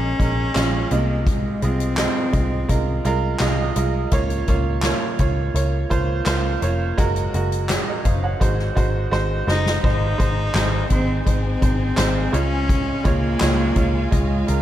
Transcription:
Already playing: picked electric bass A#1, upright piano A#2 G#3 C#4 A#4, cello C#4
0.19 picked electric bass A#1, upright piano G#3 C#4 A#4, kick, closed hi-hat
0.54 picked electric bass A#1, upright piano G#3 C#4 F4, snare, clap, closed hi-hat
0.91 picked electric bass C2, upright piano C3 G#3 F4 D#5, cello A#3, closed hi-hat
1.27 cello G#3, kick, closed hi-hat
1.62 picked electric bass C2, upright piano G#3 F4 D#5, cello C4, closed hi-hat
1.80 closed hi-hat
1.97 upright piano G#3 F4 D#5, snare, clap, closed hi-hat
2.32 picked electric bass C2, upright piano G#3 F4 D#5, kick, closed hi-hat
2.69 picked electric bass C2, upright piano G#3 F4 A#4, kick, closed hi-hat
3.05 picked electric bass C2, upright piano G#3 F4 A#4, closed hi-hat
3.39 picked electric bass C2, upright piano G#3 F4 D#5, snare, clap, closed hi-hat
3.76 picked electric bass C2, upright piano G#3 F4 D#5, closed hi-hat
4.11 picked electric bass C#2, upright piano C#3 A#3 F4 C#5, kick, closed hi-hat
4.30 closed hi-hat
4.47 picked electric bass C#2, upright piano A#3 F4 C#5, kick, closed hi-hat
4.82 upright piano A#3 F4 C#5, snare, clap, closed hi-hat
5.19 picked electric bass C#2, upright piano A#3 F4 C#5, kick, closed hi-hat
5.54 picked electric bass C#2, upright piano A#3 F4 C#5, closed hi-hat
5.90 picked electric bass C#2, upright piano A#3 F4 C5, kick, closed hi-hat
6.26 picked electric bass C#2, upright piano A#3 F4 C5, snare, clap, closed hi-hat
6.61 picked electric bass F1, upright piano A#3 F4 C#5, closed hi-hat
6.98 picked electric bass F#1, upright piano G#3 F#4 A#4, kick, closed hi-hat
7.16 closed hi-hat
7.34 picked electric bass F#1, upright piano G#3 F#4 A#4, closed hi-hat
7.52 closed hi-hat
7.69 upright piano G#4 C#5, snare, clap, closed hi-hat
7.87 upright piano A#4 D#5
8.05 picked electric bass F#1, upright piano C5 F5, kick, closed hi-hat
8.24 upright piano C#5 F#5
8.40 picked electric bass G#1, upright piano G#2 G#3 F#4 C5, kick, closed hi-hat
8.59 snare
8.75 picked electric bass G#1, upright piano G#3 F#4 C5, kick, closed hi-hat
9.11 picked electric bass G#1, upright piano G#3 F#4 C5, snare
9.47 picked electric bass F#1, upright piano G#3 F#4 C5, cello D#4, snare
9.66 snare
9.83 picked electric bass G#1, upright piano G#2 G#3 D#4 C5, string section D#4 G#4 C5 G#5, cello D#4, kick, crash
10.18 picked electric bass G#1, upright piano G#3 D#4 C5, kick, closed hi-hat
10.54 picked electric bass G#1, upright piano G#3 D#4 C5, snare, clap, closed hi-hat
10.90 picked electric bass G#1, upright piano G#3 D#4 C5, cello C4, kick, closed hi-hat
11.25 picked electric bass G#1, upright piano G#3 D#4 C5, cello C4, kick, closed hi-hat
11.61 picked electric bass G#1, upright piano G#3 D#4 C5, kick, closed hi-hat
11.96 picked electric bass G#1, upright piano G#3 D#4 C5, snare, clap, closed hi-hat
12.32 picked electric bass C#2, upright piano C#3 G#3 F4 C#5, cello C#4, string section F4 F5, closed hi-hat
12.69 kick, closed hi-hat
13.04 picked electric bass C#2, upright piano G#3 F4 C#5, cello A#3, kick, closed hi-hat
13.40 picked electric bass C#2, upright piano G#3 F4 C#5, snare, clap, closed hi-hat
13.75 picked electric bass C#2, upright piano G#3 F4 C#5, kick, closed hi-hat
14.11 picked electric bass C#2, upright piano G#3 F4 D#5, cello G#3, kick, closed hi-hat
14.47 picked electric bass C#2, upright piano G#3 F4 A#4, closed hi-hat

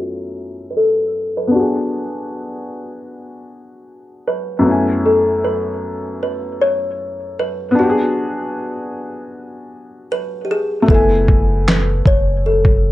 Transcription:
Already playing: felt piano F#2 A3 B3 C#4 E4 G#5
0.00 kalimba F#4
0.70 kalimba B4
0.77 kalimba A4
1.37 kalimba B4
1.47 felt piano B3 D4
1.55 felt piano F#4
1.60 felt piano G#4
4.28 kalimba B4
4.59 felt piano F#2 A3
4.64 felt piano B3 C#4
4.69 felt piano E4 G#5
5.06 kalimba A4
5.44 kalimba B4
6.23 kalimba B4
6.61 kalimba C#5
7.39 kalimba B4
7.71 felt piano B3 D4
7.79 kalimba F#4, felt piano F#4
7.83 felt piano G4
7.90 felt piano G#4
10.12 kalimba B4
10.45 kalimba G4
10.51 kalimba G#4
10.82 felt piano A3
10.86 sub bass F#1, felt piano B3 E4, kalimba A4, kick
10.94 felt piano G#5
11.28 kick
11.68 kalimba B4, snare, clap
12.06 sub bass F#1, kalimba C#5, kick
12.46 kalimba A4
12.65 kick

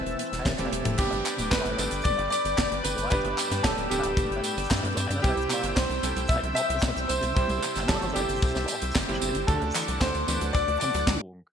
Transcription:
Already playing: electric grand piano E3 A3 C4 E4 B4, analog synth pad C4 E5 A5 E6, grand piano E4
0.06 analog synth bass E1, closed hi-hat
0.19 closed hi-hat
0.33 analog synth bass E1, snare, closed hi-hat
0.45 analog synth bass E1, kick, snare, clap, closed hi-hat, high tom
0.58 analog synth bass E1, electric grand piano E3 A3 C4 E4 G4, closed hi-hat, high tom
0.72 analog synth bass E1, closed hi-hat
0.85 analog synth bass E1, closed hi-hat, mid tom
0.98 analog synth bass G1, electric grand piano G2 G3 B3 D4 G4, grand piano G4, analog synth pad B4 D5 G5 D6, kick, closed hi-hat, crash, tambourine
1.12 analog synth bass G1, closed hi-hat
1.25 clap, closed hi-hat, tambourine
1.38 analog synth bass D1, closed hi-hat, tambourine
1.51 analog synth bass G1, grand piano B4, kick, snare, clap, closed hi-hat, tambourine
1.65 analog synth bass G1, closed hi-hat, tambourine
1.78 analog synth bass G1, electric grand piano G2 G3 B3 D4 A4, closed hi-hat, tambourine
1.91 analog synth bass G1, closed hi-hat, tambourine
2.04 analog synth bass G1, grand piano D5, kick, closed hi-hat, tambourine
2.19 analog synth bass G1, closed hi-hat
2.30 grand piano D5, closed hi-hat, tambourine
2.45 analog synth bass G1, closed hi-hat, tambourine
2.58 analog synth bass G1, kick, snare, clap, closed hi-hat, tambourine
2.71 analog synth bass G1, closed hi-hat
2.83 analog synth bass G1, grand piano B4, closed hi-hat, tambourine
2.98 analog synth bass G1, closed hi-hat, tambourine
3.10 analog synth bass G1, electric grand piano G2 G3 B3 D4 G4, grand piano B4, analog synth pad E6, kick, closed hi-hat, tambourine
3.25 analog synth bass G1, closed hi-hat
3.38 clap, closed hi-hat, tambourine
3.51 analog synth bass G2, snare, closed hi-hat, tambourine
3.63 analog synth bass D1, grand piano A4, kick, snare, clap, closed hi-hat, tambourine
3.78 analog synth bass D1, closed hi-hat, tambourine
3.89 analog synth bass D1, electric grand piano G2 G3 B3 D4 A4, grand piano G4, closed hi-hat, tambourine
4.03 analog synth bass D1, closed hi-hat, tambourine
4.17 analog synth bass G1, kick, closed hi-hat, tambourine
4.31 analog synth bass G1, closed hi-hat
4.44 closed hi-hat, tambourine
4.57 analog synth bass G1, closed hi-hat, tambourine
4.70 analog synth bass G2, kick, snare, clap, closed hi-hat, tambourine
4.84 analog synth bass G2, closed hi-hat
4.97 analog synth bass G2, closed hi-hat, tambourine
5.10 analog synth bass G2, closed hi-hat, tambourine
5.22 analog synth bass C2, electric grand piano C3 G3 C4 E4 G4, grand piano G4, analog synth pad C5 E5, kick, closed hi-hat, tambourine
5.37 analog synth bass C2, closed hi-hat
5.50 clap, closed hi-hat, tambourine
5.63 analog synth bass G1, closed hi-hat, tambourine
5.75 analog synth bass C2, grand piano C5, kick, snare, clap, closed hi-hat, tambourine
5.89 analog synth bass C2, closed hi-hat, tambourine
6.03 analog synth bass C2, electric grand piano C3 G3 C4 E4 A4, closed hi-hat, tambourine
6.16 analog synth bass C2, closed hi-hat, tambourine
6.29 analog synth bass C2, grand piano E5, kick, closed hi-hat, tambourine
6.43 analog synth bass C2, closed hi-hat
6.55 grand piano E5, closed hi-hat, tambourine
6.70 analog synth bass C2, closed hi-hat, tambourine
6.82 analog synth bass C2, kick, snare, clap, closed hi-hat, tambourine
6.96 analog synth bass C2, closed hi-hat
7.08 analog synth bass C2, grand piano C5, closed hi-hat, tambourine
7.23 analog synth bass C2, closed hi-hat, tambourine
7.35 analog synth bass C2, electric grand piano C3 G3 C4 E4 G4, grand piano C5, kick, closed hi-hat, tambourine
7.49 analog synth bass C2, closed hi-hat, tambourine
7.62 clap, closed hi-hat, tambourine
7.75 analog synth bass G1, snare, closed hi-hat, tambourine
7.88 analog synth bass G1, grand piano A4, kick, snare, clap, closed hi-hat, tambourine
8.02 analog synth bass G1, closed hi-hat, tambourine
8.14 analog synth bass G1, electric grand piano C3 G3 C4 E4 A4, grand piano G4, closed hi-hat, tambourine
8.29 analog synth bass G1, closed hi-hat, tambourine
8.42 analog synth bass C2, kick, closed hi-hat, tambourine
8.55 analog synth bass C2, snare, closed hi-hat, tambourine
8.68 closed hi-hat, tambourine
8.82 analog synth bass C2, closed hi-hat, tambourine
8.95 analog synth bass G1, kick, snare, clap, closed hi-hat, tambourine
9.09 analog synth bass G1, electric grand piano C3 G3 C4 E4 G4, closed hi-hat, tambourine
9.21 analog synth bass G1, closed hi-hat, tambourine
9.35 analog synth bass G1, closed hi-hat, tambourine
9.47 analog synth bass D2, synth arpeggio sound D3, electric grand piano D3 A3 D4 F#4 A4, grand piano A4, analog synth pad A4 D5 F#5 D6, kick, closed hi-hat, tambourine
9.62 analog synth bass D2, closed hi-hat
9.75 synth arpeggio sound E3, clap, closed hi-hat, tambourine
9.88 analog synth bass C2, synth arpeggio sound F#3, closed hi-hat, tambourine
10.00 analog synth bass D2, synth arpeggio sound D3, grand piano C5, kick, snare, clap, closed hi-hat, tambourine
10.14 analog synth bass D2, closed hi-hat, tambourine
10.28 analog synth bass D2, electric grand piano D3 A3 D4 F#4 B4, synth arpeggio sound E3, closed hi-hat, tambourine
10.41 analog synth bass D2, synth arpeggio sound F#3, closed hi-hat, tambourine
10.53 analog synth bass D2, synth arpeggio sound D3, grand piano D5, kick, closed hi-hat, tambourine
10.68 analog synth bass D2, closed hi-hat
10.80 synth arpeggio sound E3, grand piano D5, closed hi-hat, tambourine
10.94 analog synth bass D2, synth arpeggio sound F#3, closed hi-hat, tambourine
11.07 analog synth bass D2, synth arpeggio sound D3, kick, snare, clap, closed hi-hat, tambourine

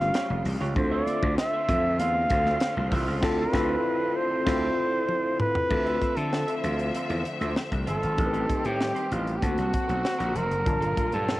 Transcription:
Already playing: string section C#3 G3 A3 F4, tine electric piano C#4 F4 G4, flugelhorn F5
0.14 clean electric guitar F4 G4 C#5, snare, closed hi-hat
0.30 slap bass F1, muted clean electric guitar stroke, high conga
0.45 slap bass C2, muted clean electric guitar stroke, open hi-hat, low conga
0.61 slap bass C#2, clean electric guitar F4 G4 C#5
0.74 slap bass D2, string section D3 C4, tine electric piano C4 D4 F4 A4, flugelhorn C5, muted clean electric guitar stroke, kick, closed hi-hat, muted conga, low conga
0.91 clean electric guitar F4 C5 E5, flugelhorn D5
1.06 clean electric guitar F4 C5 E5, closed hi-hat, high conga
1.22 slap bass D2, muted clean electric guitar stroke, kick
1.38 flugelhorn E5, muted clean electric guitar stroke, snare, closed hi-hat, muted conga
1.53 clean electric guitar F4 C5 E5
1.69 slap bass F2, clean electric guitar F4 C5 E5, kick, closed hi-hat, low conga
1.84 muted clean electric guitar stroke
1.99 slap bass E2, clean electric guitar F4 C5 E5, flugelhorn F5, closed hi-hat, muted conga, high conga
2.15 muted clean electric guitar stroke
2.30 slap bass D2, muted clean electric guitar stroke, kick, closed hi-hat
2.46 clean electric guitar F4 C5 E5, snare, high conga
2.61 muted clean electric guitar stroke, snare, closed hi-hat
2.76 slap bass C2, muted clean electric guitar stroke, muted conga, high conga
2.91 slap bass C2, clean electric guitar F4 C5 E5, kick, open hi-hat, low conga
3.07 slap bass C#2, clean electric guitar F4 C5 F5
3.21 slap bass D2, tine electric piano C4 E4 F4 A4, clean electric guitar F4 C5 F5, flugelhorn A4, kick, snare, crash
3.39 flugelhorn B4
3.52 slap bass D2, tine electric piano C4 E4 F4 A4, clean electric guitar F4 C5 E5, kick, snare
4.16 flugelhorn C5
4.45 slap bass D2, tine electric piano C4 E4 F4 A4, clean electric guitar F4 C5 E5, kick, snare, crash
5.09 high tom
5.40 flugelhorn B4, mid tom
5.55 floor tom
5.69 slap bass D2, string section D3 F3 A3 C4 E5, tine electric piano C4 F4 A4 E5, muted clean electric guitar stroke, kick, crash, muted conga, low conga
5.85 clean electric guitar F4 C5 E5, closed hi-hat, muted conga
6.01 clean electric guitar F4 C5 E5, kick, closed hi-hat, high conga
6.17 slap bass D3, flugelhorn A4, muted clean electric guitar stroke, closed hi-hat
6.32 muted clean electric guitar stroke, snare, muted conga
6.47 clean electric guitar F4 C5 E5, closed hi-hat
6.58 flugelhorn E4
6.63 slap bass D2, clean electric guitar F4 C5 E5, flugelhorn F4, closed hi-hat, low conga
6.79 muted clean electric guitar stroke, closed hi-hat
6.94 clean electric guitar F4 C5 E5, closed hi-hat, high conga
7.09 slap bass E2, muted clean electric guitar stroke, closed hi-hat, muted conga
7.25 muted clean electric guitar stroke, closed hi-hat
7.41 slap bass D2, clean electric guitar F4 C5 E5, closed hi-hat, high conga
7.56 muted clean electric guitar stroke, snare
7.71 slap bass C2, muted clean electric guitar stroke, kick, closed hi-hat, high conga
7.86 slap bass G1, clean electric guitar F4 C5 E5, flugelhorn A4, closed hi-hat, low conga
8.02 slap bass G#1, clean electric guitar F4 C5 F5, closed hi-hat
8.17 slap bass A1, string section D#3 G3 G4, tine electric piano C4 D#4 G4 A#4, muted clean electric guitar stroke, kick, closed hi-hat, muted conga, low conga
8.26 tine electric piano B4
8.33 clean electric guitar D#4 G4 C5, closed hi-hat
8.48 clean electric guitar D#4 G4 C5, kick, closed hi-hat, high conga
8.64 slap bass A2, flugelhorn G4, muted clean electric guitar stroke, closed hi-hat
8.79 muted clean electric guitar stroke, snare
8.95 clean electric guitar D#4 G4 C5, closed hi-hat, muted conga
9.10 slap bass A1, clean electric guitar D#4 G4 C5, flugelhorn F4, closed hi-hat, low conga
9.26 muted clean electric guitar stroke, closed hi-hat
9.36 flugelhorn G4
9.41 slap bass D2, string section A#2 D3 F#3 C4 F#4, tine electric piano A#3 C4 F4 A5, flugelhorn F#4, muted clean electric guitar stroke, kick, closed hi-hat, muted conga, high conga
9.49 tine electric piano F#4
9.57 slap bass C2, muted clean electric guitar stroke, closed hi-hat, muted conga
9.73 kick, closed hi-hat
9.88 slap bass B1, muted clean electric guitar stroke, closed hi-hat, high conga
10.03 muted clean electric guitar stroke, snare
10.19 slap bass A#1, clean electric guitar C4 F#4 A#4, closed hi-hat, muted conga, high conga
10.35 slap bass F1, clean electric guitar C4 F#4 C5, flugelhorn A#4, closed hi-hat, low conga
10.50 slap bass F#1, muted clean electric guitar stroke, closed hi-hat
10.65 slap bass G1, tine electric piano A#2 D4 F4 A5, string section G3 F4, muted clean electric guitar stroke, kick, closed hi-hat, low conga
10.81 clean electric guitar A#3 F4 A4, closed hi-hat, muted conga
10.96 clean electric guitar A#3 F4 A4, kick, closed hi-hat, high conga
11.12 slap bass G2, flugelhorn A4, muted clean electric guitar stroke, closed hi-hat
11.27 muted clean electric guitar stroke, snare, muted conga

